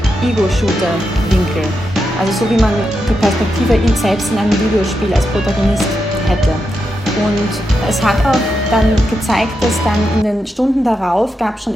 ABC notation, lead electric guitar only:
X:1
M:4/4
L:1/16
Q:1/4=94
K:E
V:1 name="Lead electric guitar"
a f =d B A F A4 z2 b2 g f | e c B G F ^E =E2 =D4 z4 | B c e2 =d4 z8 | B c =d2 ^d4 z2 b4 g2 |]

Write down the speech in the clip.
Ego-Shooter-Winkel. Also so wie man die Perspektive selbst in einem Videospiel als Protagonist hätte. Und es hat auch dann gezeigt, dass dann in den Stunden darauf gab es schon